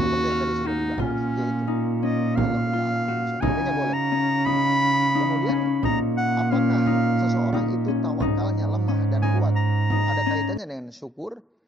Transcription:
0.00 1.00 D#2 medium
0.00 2.02 C#4 medium
0.00 1.67 D#4 medium
0.00 0.36 F#4 medium
0.00 0.68 F#4 loud
0.30 0.71 F5 medium
0.65 1.00 D#4 medium
0.65 1.05 F#4 medium
0.98 3.38 A#2 medium
0.98 1.99 C#4 medium
0.98 2.73 F4 medium
0.98 frame drum medium
1.33 frame drum soft
1.67 3.42 D#4 medium
2.02 4.11 C#4 medium
2.02 2.37 D#5 medium
2.02 frame drum soft
2.36 3.42 F5 medium
2.36 frame drum medium
2.73 3.14 F4 medium
3.08 5.52 F#4 medium
3.41 5.84 C#3 medium
3.41 4.46 D#4 medium
3.41 3.95 G#5 medium
3.41 frame drum medium
3.93 4.47 A#5 loud
4.12 5.48 C#4 medium
4.45 5.14 D#4 medium
4.45 5.82 B5 loud
4.45 frame drum soft
5.15 5.83 D#4 medium
5.49 6.52 C#4 medium
5.49 frame drum soft
5.83 8.23 A#2 medium
5.83 6.86 D#4 medium
5.83 6.00 A#5 medium
5.83 frame drum medium
6.17 6.52 F#5 medium
6.51 7.87 C#4 medium
6.51 7.87 F5 medium
6.86 7.53 D#4 medium
6.86 frame drum soft
7.53 8.21 D#4 medium
7.53 frame drum medium
7.87 8.88 C#4 medium
7.87 frame drum soft
8.20 10.58 G#2 medium
8.20 9.22 D#4 medium
8.20 frame drum medium
8.88 10.26 C#4 medium
9.22 9.91 D#4 medium
9.22 9.37 G#5 medium
9.22 frame drum soft
9.56 10.55 A#5 loud
9.90 10.58 D#4 medium
9.90 frame drum medium
10.25 10.58 C#4 medium
10.25 frame drum soft

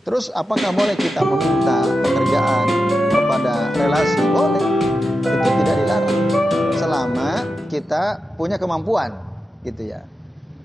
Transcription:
0.56 snare soft
0.78 snare soft
0.99 snare medium
1.20 1.88 G4 medium
1.20 mid tom medium
1.41 1.60 C2 medium
1.41 2.24 C3 soft
1.41 2.01 G3 medium
1.41 2.01 B3 medium
1.41 2.01 E4 medium
1.41 kick soft
1.41 cross-stick medium
1.41 closed hi-hat medium
1.61 2.02 C2 medium
1.61 closed hi-hat soft
1.83 2.08 B4 medium
1.83 closed hi-hat soft
2.04 2.24 G2 medium
2.04 2.65 G3 soft
2.04 2.65 C#4 medium
2.04 2.65 F4 medium
2.04 2.92 C5 loud
2.04 cross-stick medium
2.04 closed hi-hat soft
2.25 3.07 A1 medium
2.25 3.08 A2 soft
2.25 kick soft
2.25 closed hi-hat medium
2.47 closed hi-hat soft
2.68 3.07 G3 medium
2.68 3.07 C#4 soft
2.68 3.07 F4 medium
2.68 cross-stick medium
2.68 closed hi-hat soft
2.89 3.11 C#5 medium
2.89 closed hi-hat soft
3.10 3.30 D2 medium
3.10 3.93 D3 medium
3.10 3.71 A3 medium
3.10 3.71 C4 soft
3.10 3.71 F4 medium
3.10 3.58 D5 loud
3.10 kick medium
3.10 closed hi-hat soft
3.32 3.71 D2 medium
3.32 cross-stick soft
3.32 closed hi-hat soft
3.53 3.77 B4 medium
3.53 closed hi-hat soft
3.74 3.94 D2 medium
3.74 4.13 F3 medium
3.74 4.14 B3 medium
3.74 4.14 D4 medium
3.74 3.96 A4 medium
3.74 closed hi-hat soft
3.95 4.77 G1 medium
3.95 4.79 G2 soft
3.95 4.19 A4 medium
3.95 kick medium
3.95 cross-stick soft
3.95 closed hi-hat soft
4.17 4.56 F3 medium
4.17 4.57 B3 medium
4.17 4.57 D4 medium
4.17 4.60 G4 medium
4.17 closed hi-hat soft
4.38 closed hi-hat soft
4.59 5.42 G3 medium
4.59 5.42 B3 medium
4.59 5.42 E4 medium
4.59 4.99 G4 medium
4.59 closed hi-hat soft
4.81 5.01 C2 medium
4.81 5.64 C3 medium
4.81 kick medium
4.81 cross-stick medium
4.81 closed hi-hat soft
5.02 5.42 C2 medium
5.02 closed hi-hat soft
5.23 5.48 B4 medium
5.23 6.17 E5 soft
5.23 closed hi-hat soft
5.40 6.30 G5 soft
5.45 5.65 G2 medium
5.45 6.05 G3 medium
5.45 6.06 E4 medium
5.45 6.35 C5 loud
5.45 cross-stick medium
5.45 closed hi-hat soft
5.66 6.47 G2 medium
5.66 6.49 G2 medium
5.66 kick medium
5.66 closed hi-hat medium
5.87 closed hi-hat soft
6.08 6.36 G3 medium
6.08 6.36 B3 medium
6.08 6.37 E4 medium
6.08 cross-stick medium
6.08 closed hi-hat soft
6.30 closed hi-hat soft
6.34 6.76 D5 medium
6.51 6.71 C2 medium
6.51 7.34 C3 medium
6.51 6.94 G3 soft
6.51 6.94 B3 medium
6.51 6.94 E4 medium
6.51 7.44 B4 soft
6.51 kick medium
6.51 closed hi-hat medium
6.67 7.57 D5 soft
6.72 7.11 C2 medium
6.72 7.16 B4 medium
6.72 cross-stick medium
6.72 closed hi-hat soft
6.93 closed hi-hat soft
7.15 7.35 G2 medium
7.15 7.54 G3 medium
7.15 7.54 B3 medium
7.15 7.54 E4 medium
7.15 7.97 B4 medium
7.15 kick soft
7.15 closed hi-hat soft
7.36 8.19 G2 soft
7.36 8.18 G2 medium
7.36 kick medium
7.36 cross-stick medium
7.36 closed hi-hat medium
7.58 7.97 G3 medium
7.58 7.97 B3 medium
7.58 7.97 E4 medium
7.58 closed hi-hat soft
7.79 closed hi-hat soft
8.00 8.18 G3 medium
8.00 8.18 B3 medium
8.00 8.18 E4 medium
8.00 closed hi-hat soft

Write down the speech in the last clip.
Terus apakah boleh kita meminta pekerjaan kepada relasi? Boleh. Itu tidak dilarang. Selama kita punya kemampuan gitu ya.